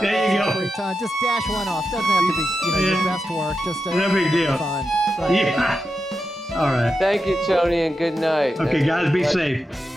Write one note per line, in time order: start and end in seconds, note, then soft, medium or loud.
0.10 0.41 C#5 medium
0.10 0.42 F#5 loud
0.42 0.74 G5 medium
0.74 1.06 A5 loud
1.06 1.36 C#6 loud
1.36 1.68 B5 loud
1.66 1.99 A5 loud
1.98 2.30 C#6 loud
2.32 2.63 E6 loud
2.62 2.92 D5 medium
2.62 2.95 D6 loud
2.93 3.10 C#6 medium
3.11 3.27 B5 medium
3.26 3.58 A5 loud
3.58 3.91 C#6 medium
3.91 4.50 E5 medium
3.91 4.55 B5 medium
4.53 4.85 A5 loud
4.86 5.18 G#5 medium
5.19 5.50 F#4 medium
5.19 5.51 C#5 medium
5.53 5.69 E5 medium
5.70 5.86 D5 medium
5.86 6.18 C#5 medium
6.18 6.51 D5 medium
6.51 6.82 E4 medium
6.51 6.85 E5 medium
6.84 7.01 F#5 medium
7.01 7.18 E5 medium
7.18 7.52 C#5 medium
7.51 7.87 B4 medium
7.87 9.26 A4 medium